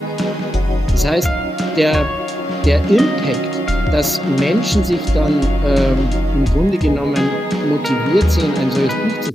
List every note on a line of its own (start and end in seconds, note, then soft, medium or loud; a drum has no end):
0.00 9.30 D#3 medium
0.00 0.50 G#3 medium
0.00 0.50 B3 medium
0.00 0.51 D#4 medium
0.00 0.84 D#4 medium
0.00 0.51 G#4 medium
0.00 0.84 G#4 medium
0.00 0.84 B4 medium
0.00 9.30 D#5 medium
0.18 snare loud
0.18 closed hi-hat medium
0.39 snare soft
0.54 0.84 F#1 loud
0.54 1.19 F#3 medium
0.54 1.19 C#4 medium
0.54 1.20 D#4 medium
0.54 1.20 F#4 loud
0.54 closed hi-hat medium
0.88 1.05 D#1 loud
0.88 6.42 F#3 medium
0.88 6.42 C#4 medium
0.88 6.42 F5 medium
0.88 kick loud
0.88 closed hi-hat medium
1.22 3.28 F#3 medium
1.22 3.28 C#4 medium
1.22 3.29 D#4 medium
1.22 3.29 F4 medium
1.22 1.94 F5 loud
1.22 kick medium
1.22 closed hi-hat medium
1.58 snare loud
1.58 closed hi-hat medium
1.93 2.98 C#5 loud
1.93 kick medium
1.93 closed hi-hat medium
2.28 closed hi-hat medium
2.49 snare soft
2.63 2.80 D#2 loud
2.63 snare medium
2.63 closed hi-hat medium
2.84 snare medium
2.98 3.64 D#5 loud
2.98 snare loud
2.98 closed hi-hat medium
3.20 snare medium
3.33 3.99 F#3 medium
3.33 3.99 C#4 medium
3.33 3.99 D#4 medium
3.33 3.99 F4 medium
3.33 closed hi-hat medium
3.53 closed hi-hat soft
3.68 3.84 D#1 loud
3.68 5.03 F5 loud
3.68 closed hi-hat medium
3.87 kick loud
4.01 6.44 F#3 medium
4.01 6.45 C#4 medium
4.01 6.45 D#4 medium
4.01 6.45 F4 loud
4.01 snare medium
4.01 closed hi-hat medium
4.23 snare soft
4.38 snare loud
4.38 closed hi-hat medium
4.58 snare soft
4.72 kick loud
4.72 closed hi-hat medium
4.93 snare medium
5.07 5.24 G#1 medium
5.07 closed hi-hat medium
5.28 snare soft
5.42 6.43 F#1 medium
5.42 closed hi-hat medium
5.76 snare loud
5.76 closed hi-hat medium
5.97 snare soft
6.12 closed hi-hat medium
6.46 6.63 D#1 loud
6.46 9.30 B3 medium
6.46 9.30 D#4 medium
6.46 9.30 G#4 medium
6.46 kick loud
6.46 closed hi-hat medium
6.81 8.87 G#3 medium
6.81 8.87 B3 medium
6.81 8.87 D#4 medium
6.81 8.88 G#4 medium
6.81 kick medium
6.81 closed hi-hat medium
7.16 7.84 G#4 medium
7.16 snare loud
7.16 closed hi-hat medium
7.51 snare loud
7.51 closed hi-hat medium
7.85 8.89 A#4 loud
7.85 closed hi-hat medium
8.06 snare soft
8.21 8.38 D#2 loud
8.21 snare loud
8.21 closed hi-hat medium
8.40 snare loud
8.40 closed hi-hat medium
8.56 snare medium
8.56 closed hi-hat medium
8.75 snare loud
8.75 closed hi-hat medium
8.89 9.30 G#3 medium
8.89 9.30 B3 medium
8.89 9.30 D#4 medium
8.89 9.30 G#4 medium
8.89 9.30 B4 loud
8.89 closed hi-hat medium
9.10 closed hi-hat soft
9.25 closed hi-hat medium